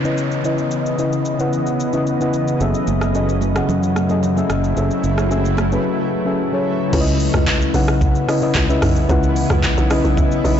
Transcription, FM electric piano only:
Already playing: C#3 C#4 E4 B4 C#5 D#5
0.04 C#3 C#4 E4 B4 D#5
0.44 C#3 C#4 E4 B4 D#5
0.98 C#3 C#4 E4 B4 D#5
1.39 C#3 C#4 E4 B4 F#5
1.93 C#3 C#4 E4 B4 D#5
2.20 C#3 C#4 E4 B4 F#5
2.60 F#3 C#4 G#4 A4 E5
3.14 F#3 C#4 G#4 A4 D#5
3.55 F#3 C#4 G#4 A4 F#5
4.09 F#3 C#4 G#4 A4 D#5
4.36 F#3 C#4 G#4 A4 E5
4.76 F#3 C#4 G#4 A4 E5
5.30 F#3 C#4 G#4 A4 E5
5.71 F#3 C#4 G#4 A4 B4
6.25 F#3 C#4 G#4 A4 E5
6.52 F#3 C#4 G#4 A4 C#5
6.92 C#3 C#4 E4 B4 C#5
7.01 D#5
7.74 C#3 C#4 E4 B4 F#5
8.27 C#3 C#4 E4 B4 D#5
8.41 C#3 C#4 E4 B4 D#5
8.68 C#3 C#4 E4 B4 E5
9.09 C#3 C#4 E4 B4 F#5
9.90 C#3 C#4 E4 B4 D#5
10.18 E5
10.44 C#3 C#4 E4 B4 D#5

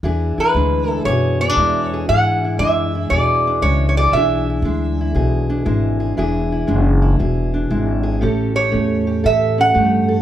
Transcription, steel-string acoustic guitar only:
0.04 E3 D4 E4 G#4
0.38 E4
0.55 G#3 D4
0.88 E4
1.07 B2 G#4
1.42 B3
1.49 D4
1.57 G#3 E4
1.93 G#4
2.09 E3 D4 E4 G#4
2.45 E4
2.60 G#3 D4
2.95 E4
3.12 B2 G#4
3.47 D4
3.63 G#3 E4
3.99 G#4
4.15 E3 D4 E4 G#4
4.50 E4
4.65 G#3 D4
5.01 E4
5.15 B2 G#4
5.50 D4
5.65 G#3 E4
6.00 G#4
6.17 E3 D4 E4 G#4
6.52 E4
6.67 G#3 D4
7.02 E4
7.19 B2 G#4
7.54 D4
7.71 G#3 E4
8.03 G#4
8.21 A2 C#4 G4 A4
8.55 G4
8.71 A3 C#4
9.07 G4
9.23 E3 A4
9.58 C#4
9.74 A3 G4
10.08 A4

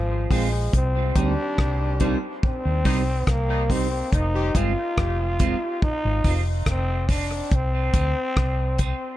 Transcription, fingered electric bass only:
Already playing: G#1
0.31 A#1
0.74 C2
1.16 D2
1.59 C2
2.65 D#2
2.86 C2
3.28 C2
4.13 F1
4.55 G1
4.98 F1
6.05 G#1
6.25 F1
6.67 F1
7.52 C2
7.94 D2
8.37 C2

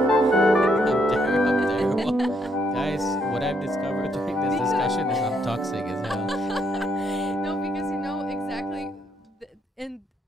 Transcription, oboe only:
0.09 A5
0.32 F#5
0.55 D5
0.67 E5
0.78 F#5
0.91 E5
1.16 F#5
1.27 G5
2.52 B4
2.99 B4
3.21 C5
3.44 C5
3.89 C5
4.36 B4
4.59 B4
4.83 B4
5.31 A4
5.56 A4
5.83 A4
6.09 B4

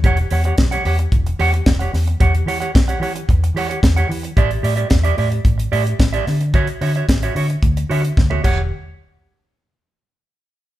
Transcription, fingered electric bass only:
0.04 E1
0.31 E2
0.58 B1
0.85 E2
1.12 E1
1.40 E2
1.66 E1
1.94 E2
2.21 E2
2.46 E3
2.75 B1
3.00 E3
3.29 E2
3.55 E3
3.83 E2
4.09 E3
4.37 A1
4.63 A2
4.91 E2
5.18 A2
5.45 A1
5.72 A2
6.00 A1
6.27 D3
6.81 D3
7.09 A1
7.35 D3
7.63 D2
7.90 D3
8.17 D2
8.44 E1

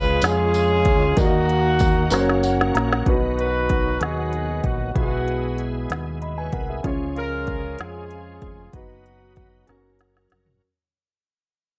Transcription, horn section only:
Already playing: F4 G#4 B4
0.24 C#4 F4 G#4
1.18 A#3 D#4 F#4
3.38 D#4 F#4 B4
4.00 B3 D#4 G#4
4.64 F#4
4.97 B3 F#4
7.16 C#4 F4 A#4
7.80 C#4 F4 G#4
8.74 B3 D#4 F#4

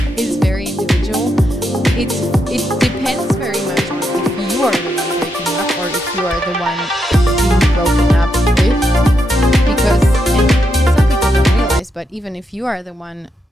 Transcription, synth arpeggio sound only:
0.07 D4
0.18 A#4
0.31 F4
0.42 G4
0.55 D5
0.66 F4
0.79 G#4
0.90 G4
1.03 G4
1.14 G5
1.27 F4
1.38 G4
1.51 D5
1.62 A#4
1.75 G#4
1.86 G4
1.99 D4
2.10 A#4
2.23 F4
2.34 G4
2.47 D5
2.58 F4
2.71 G#4
2.82 G4
2.95 G4
3.06 G5
3.19 F4
3.30 G4
3.43 D5
3.54 A#4
3.66 G4
3.78 G4
3.91 D4
4.02 A#4
4.15 F4
4.26 G4
4.39 D5
4.50 F4
4.63 G4
4.74 G4
4.87 G4
4.98 G5
5.11 F4
5.22 G4
5.35 D5
5.46 A#4
5.59 G4
5.70 G4
5.83 D4
5.94 A#4
6.07 F4
6.18 G4
6.31 D5
6.42 D5
6.55 G4
6.66 A#5
6.79 A#4
6.90 G4
7.03 F4
7.14 G4 G5
7.27 D5 D6
7.38 A#4 A#5
7.51 G#4 G#5
7.62 G4 G5
7.75 D4 D5
7.86 A#4 A#5
7.99 F4 F5
8.10 G4 G5
8.23 D5 D6
8.34 F4 F5
8.47 G#4 G#5
8.58 G4 G5
8.71 G4 G5
8.82 G5 G6
8.95 F4 F5
9.06 G4 G5
9.19 D5 D6
9.30 A#4 A#5
9.43 G#4 G#5
9.54 G4 G5
9.67 D4 D5
9.78 A#4 A#5
9.90 F4 F5
10.02 G4 G5
10.15 D5 D6
10.26 F4 F5
10.39 G#4 G#5
10.50 G4 G5
10.63 G4 G5
10.74 G5 G6
10.87 F4 F5
10.98 G4 G5
11.11 D5 D6
11.22 A#4 A#5
11.35 G4 G5
11.46 G4 G5
11.59 D4 D5
11.70 A#4 A#5

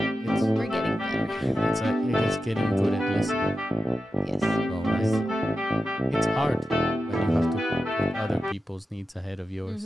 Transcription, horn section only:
0.27 G3 G4
0.70 A3 A4
0.98 G3 G4
1.27 G3 G4
1.55 A3 A4
2.13 A3 A4
2.56 G3 G4
2.98 B3 B4
3.27 A3 A4
3.56 G3 G4
4.42 G3 G4
4.84 G3 G4
5.27 A3 A4
5.56 G3 G4
5.84 G3 G4
6.13 A3 A4
6.70 A3 A4
7.13 G3 G4
7.56 B3 B4
7.84 A3 A4
8.13 G3 G4
8.42 G3 G4

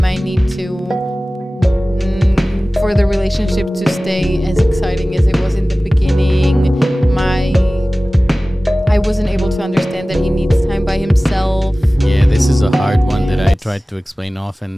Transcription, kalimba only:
Already playing: A#4
0.90 B4 F#5
1.65 C#5
2.76 D#5
3.87 C#5
4.56 A4
4.61 A#4
6.83 B4
7.55 C#5
8.67 D#5
9.78 C#5
10.15 B4
10.52 A#4
12.74 F#5
13.47 F5

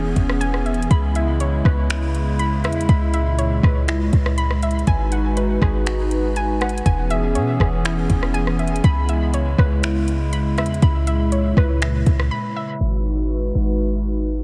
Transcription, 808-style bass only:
Already playing: E1
0.16 E1
0.91 C#2
1.65 C#2
2.64 E2
2.89 C#2
3.63 C#2
4.13 C#2
4.87 G#1
5.62 G#1
6.86 E1
7.35 B2
7.60 E1
8.10 E1
8.84 C#2
9.58 C#2
10.58 E2
10.82 C#2
11.57 C#2
12.07 C#2
12.81 G#1
13.55 G#1

